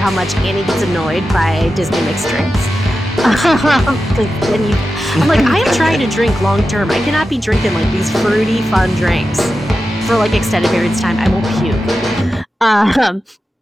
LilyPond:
<<
  \new Staff \with { instrumentName = "Distorted electric guitar" } { \time 4/4 \key d \major \tempo 4 = 96 <g, d g b d' g'>2. <g, d g b d' g'>8 r8 | <d, a, d a fis'>2.~ <d, a, d a fis'>8 <g, d g b d' g'>8~ | <g, d g b d' g'>2. <g, d g b d' g'>8 r8 | <d, a, d a fis'>2.~ <d, a, d a fis'>8 <a, e a cis' e' a'>8~ |
<a, e a cis' e' a'>2. <a, e a cis' e' a'>8 r8 | }
  \new Staff \with { instrumentName = "Fingered electric bass" } { \clef bass \time 4/4 \key d \major g,,4 g,,8 d,8 g,,8 d,,8 g,,8 d,,8 | d,,8 d,,8 a,,4 d,,8 d,,8 c,8 g,,8 | g,,4 g,,8 d,8 g,,8 d,,8 g,,8 d,,8 | d,,8 d,,8 a,,4 d,,8 d,,8 b,,8 a,,8 |
a,,4 a,,8 e,8 a,,8 e,,8 a,,8 e,,8 | }
  \new DrumStaff \with { instrumentName = "Drums" } \drummode { \time 4/4 hho8 bd8 <hho sn>4 <hho bd>8 bd8 <hho sn>8 sn16 tomfh16 | <hho bd>8 bd8 <hho sn>8. sn16 <hho bd>8 bd8 <hho sn>8 bd8 | hho8 <bd sn>8 <hho sn>4 <hho bd>8 bd8 <hho sn>4 | <hho bd>8 bd8 <hho sn>4 <hho bd>8 bd8 <hho sn>8 bd8 |
hho8 <bd sn>8 <hho sn>4 <bd tommh>16 sn16 toml16 bd16 sn16 sn16 tomfh16 tomfh16 | }
>>